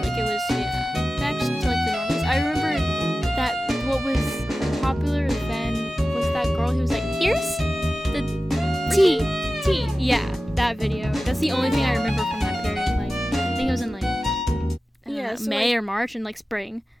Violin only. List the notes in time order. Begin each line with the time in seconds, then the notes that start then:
0.03 F5
0.49 F#5
0.95 D#5
1.40 G#5
1.64 F#5
1.93 E5
2.23 F#5
2.54 F#5
2.78 D#5
3.24 F5
3.70 D5
5.32 D#5
5.98 C#5
6.90 E5
7.60 D#5
8.53 F5
9.21 D#5
11.50 B4
11.63 A4
11.73 A#4
11.85 C#5
11.95 F5
12.08 G#5
12.18 A#5
12.30 G#5
12.41 F#5
12.54 F5
12.65 D#5
12.75 F#5
13.11 D5
13.34 F5
14.02 F#5
14.24 A#5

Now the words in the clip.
Like it was Yeah. back to like the normies. I remember that what was popular then was that girl who was like, "Here's the tea." tea. Yeah, that video. That's the only thing I remember from that period. Like, I think it was in like Yeah, know, so, May like- or March and like spring.